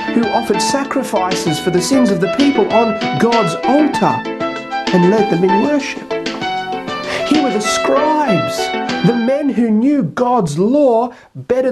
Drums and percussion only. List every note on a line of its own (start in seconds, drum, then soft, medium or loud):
0.23 kick loud
0.23 closed hi-hat medium
0.54 closed hi-hat medium
0.69 kick loud
0.85 closed hi-hat medium
1.16 closed hi-hat medium
1.31 snare loud
1.47 kick loud
1.47 closed hi-hat medium
1.78 closed hi-hat medium
1.93 kick loud
2.08 cross-stick medium
2.08 closed hi-hat medium
2.39 snare loud
2.39 closed hi-hat medium
2.70 kick medium
2.70 closed hi-hat medium
3.01 snare medium
3.01 closed hi-hat soft
3.17 kick medium
3.32 snare loud
3.32 closed hi-hat medium
3.63 closed hi-hat medium
3.94 kick loud
3.94 closed hi-hat medium
3.94 shaker medium
4.09 shaker medium
4.25 closed hi-hat medium
4.40 kick loud
4.40 shaker medium
4.56 cross-stick medium
4.56 closed hi-hat medium
4.56 shaker medium
4.71 shaker medium
4.87 snare loud
4.87 closed hi-hat medium
4.87 shaker medium
5.03 shaker medium
5.18 kick loud
5.18 closed hi-hat medium
5.18 shaker medium
5.33 shaker medium
5.49 closed hi-hat soft
5.64 kick loud
5.64 shaker medium
5.79 closed hi-hat medium
5.79 shaker medium
5.95 shaker medium
6.11 closed hi-hat medium
6.26 snare loud
6.26 shaker medium
6.42 kick loud
6.42 closed hi-hat medium
6.42 shaker medium
6.57 shaker medium
6.72 closed hi-hat medium
6.88 kick loud
6.88 shaker medium
7.03 closed hi-hat medium
7.03 shaker medium
7.19 shaker medium
7.34 kick medium
7.34 snare loud
7.34 closed hi-hat medium
7.34 shaker medium
7.50 shaker medium
8.89 kick loud
8.89 snare loud
8.89 shaker medium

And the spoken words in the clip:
who offered sacrifices for the sins of the people on God's altar and led them in worship. Here were the scribes, the men who knew God's law better